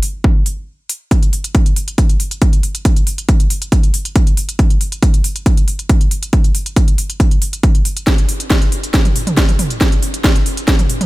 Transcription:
0.03 open hi-hat
0.24 kick
0.46 open hi-hat
0.89 open hi-hat
1.11 kick, closed hi-hat
1.23 closed hi-hat
1.33 open hi-hat
1.44 closed hi-hat
1.55 kick, closed hi-hat
1.66 closed hi-hat
1.76 open hi-hat
1.88 closed hi-hat
1.98 kick, closed hi-hat
2.10 closed hi-hat
2.20 open hi-hat
2.31 closed hi-hat
2.42 kick, closed hi-hat
2.53 closed hi-hat
2.63 open hi-hat
2.75 closed hi-hat
2.85 kick, closed hi-hat
2.96 closed hi-hat
3.07 open hi-hat
3.18 closed hi-hat
3.29 kick, closed hi-hat
3.40 closed hi-hat
3.50 open hi-hat
3.62 closed hi-hat
3.72 kick, closed hi-hat
3.83 closed hi-hat
3.94 open hi-hat
4.05 closed hi-hat
4.16 kick, closed hi-hat
4.27 closed hi-hat
4.37 open hi-hat
4.49 closed hi-hat
4.59 kick, closed hi-hat
4.70 closed hi-hat
4.81 open hi-hat
4.92 closed hi-hat
5.03 kick, closed hi-hat
5.14 closed hi-hat
5.24 open hi-hat
5.36 closed hi-hat
5.46 kick, closed hi-hat
5.57 closed hi-hat
5.68 open hi-hat
5.79 closed hi-hat
5.89 kick, closed hi-hat
6.01 closed hi-hat
6.11 open hi-hat
6.23 closed hi-hat
6.33 kick, closed hi-hat
6.44 closed hi-hat
6.55 open hi-hat
6.66 closed hi-hat
6.76 kick, closed hi-hat
6.88 closed hi-hat
6.98 open hi-hat
7.10 closed hi-hat
7.20 kick, closed hi-hat
7.31 closed hi-hat
7.42 open hi-hat
7.53 closed hi-hat
7.63 kick, closed hi-hat
7.75 closed hi-hat
7.85 open hi-hat
7.97 closed hi-hat
8.07 kick, snare, closed hi-hat
8.18 closed hi-hat
8.29 open hi-hat
8.40 closed hi-hat
8.50 kick, snare, closed hi-hat
8.62 closed hi-hat
8.72 open hi-hat
8.84 closed hi-hat
8.94 kick, snare, closed hi-hat
9.05 closed hi-hat, mid tom
9.16 open hi-hat
9.27 closed hi-hat, mid tom
9.37 kick, snare, closed hi-hat
9.49 closed hi-hat, mid tom
9.59 mid tom, open hi-hat
9.70 closed hi-hat
9.81 kick, snare, closed hi-hat
9.92 closed hi-hat
10.03 open hi-hat
10.14 closed hi-hat
10.24 kick, snare, closed hi-hat
10.36 closed hi-hat
10.46 open hi-hat
10.57 closed hi-hat
10.68 kick, snare, closed hi-hat
10.79 closed hi-hat, mid tom
10.90 open hi-hat
11.01 closed hi-hat, mid tom

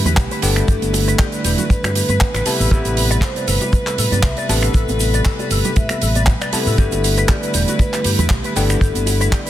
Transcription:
Already playing: D3 G3 A3 B3 E4 G4 B4
0.05 E2 B4, closed hi-hat, high bongo, high conga, low conga, shaker
0.17 B1, kick, clap, closed hi-hat, shaker
0.31 B4, closed hi-hat, shaker
0.42 G1 D3 G3 A3 B3 D4 A4 G5, open hi-hat, shaker
0.56 G4, finger snap, closed hi-hat, high bongo, shaker
0.68 G1 G4 A4, kick, closed hi-hat, shaker
0.82 G1, closed hi-hat, high conga, shaker
0.93 open hi-hat, high bongo, shaker
1.08 B4, closed hi-hat, shaker
1.19 G4 D5, kick, clap, closed hi-hat, shaker
1.32 B4, closed hi-hat, shaker
1.44 E1 G4, open hi-hat, high bongo, shaker
1.58 F#4, closed hi-hat, low conga, shaker
1.70 B4, kick, closed hi-hat, shaker
1.83 G2 G4, finger snap, closed hi-hat, high bongo, high conga, shaker
1.95 G4 B4, open hi-hat, shaker
2.09 G2 B4, closed hi-hat, high conga, shaker
2.20 kick, clap, closed hi-hat, shaker
2.34 A1 B4, finger snap, closed hi-hat, high bongo, shaker
2.46 C3 G3 A3 B3 E4 G4 A5, muted fingered electric bass stroke, open hi-hat, shaker
2.60 A1 A4, open hi-hat, high conga, shaker
2.71 A1 C3 G3 A3 B3 E4 G4 A4, kick, closed hi-hat, high bongo, shaker
2.85 A1, closed hi-hat, high conga, shaker
2.97 open hi-hat, shaker
3.10 D5, closed hi-hat, shaker
3.21 A4 C5, kick, clap, closed hi-hat, high bongo, shaker
3.36 D5, closed hi-hat, shaker
3.48 G1 A4 B4, open hi-hat, shaker
3.61 G4, closed hi-hat, high bongo, shaker
3.73 B4, kick, closed hi-hat, shaker
3.87 A4, clap, closed hi-hat, shaker
3.98 A2 A4, open hi-hat, shaker
4.12 G2 D5, closed hi-hat, high bongo, high conga, low conga, shaker
4.23 C2 E5, kick, clap, closed hi-hat, shaker
4.37 D5, closed hi-hat, shaker
4.49 A1 C3 G3 A3 B3 D4 A4 A5, open hi-hat, high bongo, shaker
4.63 A4, finger snap, closed hi-hat, shaker
4.68 B4
4.74 A1 C3 A3 E4 A4, kick, closed hi-hat, shaker
4.88 A1, closed hi-hat, high conga, shaker
5.00 open hi-hat, high bongo, shaker
5.14 D5, closed hi-hat, shaker
5.25 A4, kick, clap, closed hi-hat, shaker
5.39 D5, closed hi-hat, high bongo, shaker
5.51 G1 A4, open hi-hat, shaker
5.64 G4, closed hi-hat, low conga, shaker
5.76 A2 E5, kick, closed hi-hat, shaker
5.89 A4, finger snap, muted fingered electric bass stroke, closed hi-hat, high bongo, high conga, shaker
6.01 A1 A4, open hi-hat, shaker
6.15 D5, closed hi-hat, high conga, shaker
6.26 kick, clap, closed hi-hat, high bongo, shaker
6.41 D5, finger snap, closed hi-hat, shaker
6.52 C3 G3 A3 B3 E4 A4 A5, muted fingered electric bass stroke, open hi-hat, shaker
6.66 A2 A4, open hi-hat, high conga, shaker
6.77 G1 D3 G3 A3 B3 E4 G4 A4, kick, closed hi-hat, shaker
6.92 G1, closed hi-hat, high bongo, high conga, shaker
7.04 open hi-hat, shaker
7.17 B4, closed hi-hat, shaker
7.28 G4 D5, kick, clap, closed hi-hat, high bongo, shaker
7.43 B4, closed hi-hat, shaker
7.54 E1 G4, open hi-hat, shaker
7.68 F#4, closed hi-hat, shaker
7.79 B4, kick, closed hi-hat, high bongo, shaker
7.93 G4, clap, closed hi-hat, shaker
8.04 G2 G4, open hi-hat, shaker
8.18 E2 B4, closed hi-hat, high bongo, high conga, low conga, shaker
8.29 B1, kick, clap, closed hi-hat, shaker
8.44 B4, closed hi-hat, shaker
8.56 G1 D3 G3 A3 B3 D4 A4 G5, open hi-hat, shaker
8.69 G4, finger snap, closed hi-hat, high bongo, shaker
8.80 G1 D3 G4 A4, kick, closed hi-hat, shaker
8.95 G1, closed hi-hat, high conga, shaker
9.06 open hi-hat, high bongo, shaker
9.21 B4, closed hi-hat, shaker
9.32 G4 D5, kick, clap, closed hi-hat, shaker
9.46 B4, closed hi-hat, shaker

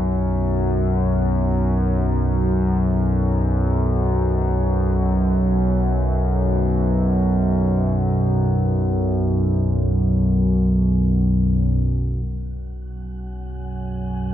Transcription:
Already playing: B1 F#2
12.23 B1 F#2 F#4 F#5
12.73 G#5
13.01 C#5

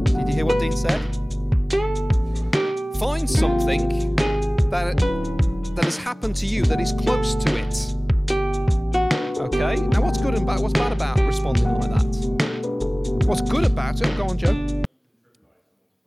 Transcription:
Already playing: F#3 D4
0.01 B2
0.05 G1 G3, kick, closed hi-hat, shaker
0.10 A3
0.14 F#5
0.31 shaker
0.49 B4, shaker
0.71 shaker
0.89 finger snap, snare, closed hi-hat, shaker
1.13 shaker
1.29 G1, shaker
1.52 kick
1.70 A4, closed hi-hat, shaker
1.95 shaker
2.10 A1, kick, shaker
2.36 shaker
2.53 G4, finger snap, snare, closed hi-hat, shaker
2.77 shaker
2.94 G1, shaker
3.19 shaker
3.29 C3
3.34 G#1 G#3 F4, kick, closed hi-hat, shaker
3.38 A#3
3.43 G5
3.60 shaker
3.78 shaker
4.00 shaker
4.18 G#4, finger snap, snare, closed hi-hat, shaker
4.42 shaker
4.58 G1, kick, shaker
4.93 D3
4.98 D1 F#3 B4, kick, closed hi-hat, shaker
5.02 C#4
5.06 E4
5.24 shaker
5.39 E1, kick, shaker
5.65 shaker
5.83 finger snap, snare, closed hi-hat, shaker
6.06 shaker
6.23 F#1, shaker
6.47 shaker
6.57 B2
6.61 G1 G3, kick, closed hi-hat, shaker
6.65 A3
6.70 F#5
6.88 shaker
7.07 A4, shaker
7.29 shaker
7.47 finger snap, snare, closed hi-hat, shaker
7.71 shaker
7.87 G1, shaker
8.10 kick
8.28 G4, closed hi-hat, shaker
8.53 shaker
8.68 A1, kick, shaker
8.93 F#4, shaker
9.11 D4 B4, finger snap, snare, closed hi-hat, shaker
9.35 A4, shaker
9.51 G1 B3 G4, shaker
9.75 A3 F#4, shaker
9.88 C3, kick
9.92 G#1 G#3, closed hi-hat, shaker
9.97 A#3
10.02 G5
10.18 shaker
10.36 shaker
10.57 shaker
10.75 G#4, finger snap, snare, closed hi-hat, shaker
10.99 shaker
11.16 G#1 G4, kick, shaker
11.39 shaker
11.51 B2
11.55 G1 G3, kick, closed hi-hat, shaker
11.60 A3
11.65 F#5
11.82 shaker
11.96 F#1, kick, shaker
12.22 B3 G4, shaker
12.40 A4, finger snap, snare, closed hi-hat, shaker
12.63 D4 B4, shaker
12.80 F#1 A4, shaker
13.04 B3 G4, shaker
13.14 A#2
13.18 G1 B2 G3, kick, shaker
13.23 A3
13.27 F#5
13.46 shaker
13.64 kick, closed hi-hat, shaker
14.04 finger snap, snare, shaker
14.28 shaker
14.45 G1 D4, kick, closed hi-hat, shaker
14.68 shaker

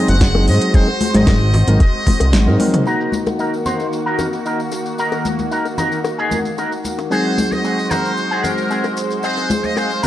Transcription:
Already playing: F#3 G#3 C4 D#4 F#4 G#4 C5
0.08 F#1 F#5, closed hi-hat
0.21 kick, snare, closed hi-hat
0.35 F#3 G#3 C4 D#4 G#4, high bongo
0.48 G#2 D#5, open hi-hat
0.61 closed hi-hat
0.74 F#3 G#3 C4 D#4 G#4 C5, kick, closed hi-hat
0.88 high bongo
1.01 open hi-hat, high conga
1.14 G#1 F#3 G#3 C4 D#4 C5 D#5, snare, closed hi-hat, high conga
1.27 kick, snare, closed hi-hat, high bongo
1.54 open hi-hat, low conga
1.67 G#1 F#3 G#3 C4 D#4 A#4, closed hi-hat
1.80 D#5, kick, closed hi-hat, high bongo
2.07 kick, open hi-hat, high conga, low conga
2.20 C2, closed hi-hat, high bongo
2.33 G#1, snare, closed hi-hat
2.47 G#2 F#3 G#3 C4 D#4 A#4
2.60 F#3 G#3 C4 D#4 A#4, open hi-hat, high tom, high conga
2.74 closed hi-hat, mid tom, high bongo
2.86 D#3 A#3 D#4 F#4 A#4, tambourine, high bongo, shaker
3.01 shaker
3.12 tambourine, high conga, shaker
3.26 tambourine, high bongo, high conga, shaker
3.39 D#4 F#4 A#4, tambourine, shaker
3.54 tambourine, shaker
3.66 D#4 F#4 C5, tambourine, low conga, shaker
3.80 tambourine, high bongo, shaker
3.93 tambourine, shaker
4.06 D#4 F#4 A#4, shaker
4.19 tambourine, high bongo, low conga, shaker
4.33 tambourine, shaker
4.45 D#4 F#4 A#4, tambourine, shaker
4.60 tambourine, shaker
4.72 muted clean electric guitar stroke, tambourine, high bongo, shaker
4.86 tambourine, shaker
4.98 D#4 F#4 A#4, tambourine, shaker
5.12 tambourine, high bongo, shaker
5.25 tambourine, high conga, shaker
5.39 tambourine, high conga, shaker
5.51 D#4 F#4 A#4, tambourine, shaker
5.65 tambourine, high bongo, shaker
5.78 D#4 F#4 A#4, tambourine, low conga, shaker
5.92 tambourine, shaker
6.04 tambourine, high bongo, shaker
6.19 D#4 F#4 G#4, shaker
6.31 tambourine, high conga, low conga, shaker
6.45 tambourine, shaker
6.58 D#4 F#4 A#4, tambourine, high bongo, shaker
6.72 tambourine, shaker
6.84 muted clean electric guitar stroke, tambourine, high conga, shaker
6.98 tambourine, high bongo, shaker
7.10 F#3 G#3 C4 D#4 F#4 G#4 C5, tambourine, shaker
7.25 shaker
7.38 tambourine, high conga, shaker
7.52 D#5, tambourine, high bongo, high conga, shaker
7.64 C4 F#4 G#4, tambourine, shaker
7.79 tambourine, shaker
7.91 C4 F#4 A#4 C5, tambourine, high bongo, low conga, shaker
8.05 tambourine, shaker
8.17 tambourine, shaker
8.31 C4 F#4 G#4, shaker
8.44 A#4, tambourine, high bongo, low conga, shaker
8.58 tambourine, shaker
8.70 C4 F#4 G#4, tambourine, shaker
8.84 tambourine, high bongo, shaker
8.97 muted clean electric guitar stroke, tambourine, shaker
9.10 tambourine, shaker
9.23 C4 F#4 G#4 C5 F5, tambourine, shaker
9.37 tambourine, high bongo, shaker
9.50 tambourine, high conga, shaker
9.64 D#5, tambourine, high conga, shaker
9.76 C4 F#4 G#4 C5, tambourine, high bongo, shaker
9.91 tambourine, shaker
10.03 C4 F#4 A#4 C5, tambourine, low conga, shaker

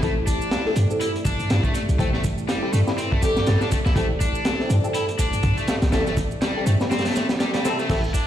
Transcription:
Already playing: A3 E4 G4
0.03 A1 A3 C4 E4 G4 A4 D5, kick, closed hi-hat, shaker
0.27 A1 D4, closed hi-hat, shaker
0.41 shaker
0.51 snare, closed hi-hat, shaker
0.66 C4 E4 G4 A4, snare
0.76 G2, closed hi-hat, shaker
0.91 C4 E4 G4 A4, shaker
1.01 E4, closed hi-hat, shaker
1.16 closed hi-hat
1.25 A1 D4, kick, closed hi-hat, shaker
1.40 G2, closed hi-hat, shaker
1.50 G2, snare, closed hi-hat, shaker
1.64 A3, kick, shaker
1.75 A3, closed hi-hat, shaker
1.89 C2, closed hi-hat, shaker
1.99 A1 A3 C4 E4 G4 A4, kick, closed hi-hat, shaker
2.14 A3, snare
2.24 A1, kick, closed hi-hat, shaker
2.38 shaker
2.49 G3, snare, closed hi-hat, shaker
2.63 C4 E4 G4 A4
2.73 G2 A3, closed hi-hat, shaker
2.87 C4 E4 G4 B4, snare, shaker
2.98 C4, closed hi-hat, shaker
3.12 A3, kick
3.22 A1 C4 E4 G4 A4, closed hi-hat, shaker
3.36 G2, snare, shaker
3.47 G2 G3, snare, closed hi-hat, shaker
3.61 D4, snare, shaker
3.71 A3, kick, closed hi-hat, shaker
3.86 C2 E4, snare, shaker
3.96 A1 A3 C4 E4 G4 A4, kick, closed hi-hat, shaker
4.21 A1 D4, closed hi-hat, shaker
4.35 shaker
4.45 snare, closed hi-hat, shaker
4.60 C4 E4 G4 A4, snare
4.70 G2, closed hi-hat, shaker
4.84 C4 E4 G4 A4, shaker
4.94 E4, closed hi-hat, shaker
5.09 closed hi-hat
5.19 A1 D4, closed hi-hat, shaker
5.33 G2, closed hi-hat, shaker
5.43 G2, kick, closed hi-hat, shaker
5.57 A3, closed hi-hat, shaker
5.68 A3, snare, closed hi-hat, shaker
5.82 C2, snare, closed hi-hat, shaker
5.92 A1 A3 C4 E4 G4 A4, snare, closed hi-hat, shaker
6.07 A3, snare, shaker
6.17 A1, kick, closed hi-hat, shaker
6.31 shaker
6.42 G3, snare, closed hi-hat, shaker
6.57 C4 E4 G4 A4
6.66 G2 A3, closed hi-hat, shaker
6.81 C4 E4 G4 B4, snare, shaker
6.91 C4, snare, closed hi-hat, shaker
6.99 snare, closed hi-hat
7.05 A3, snare, closed hi-hat, shaker
7.11 snare, closed hi-hat
7.16 A3, snare, closed hi-hat, shaker
7.29 snare, closed hi-hat, shaker
7.40 G3, snare, closed hi-hat, shaker
7.54 G3, snare, closed hi-hat, shaker
7.65 C4 E4 G4 A4, snare, closed hi-hat, shaker
7.79 A3, snare, shaker
7.89 A1 A3 C4 E4 G4 A4 B4 C5, kick, closed hi-hat, crash, shaker
8.04 shaker
8.14 A1 D4, closed hi-hat, shaker

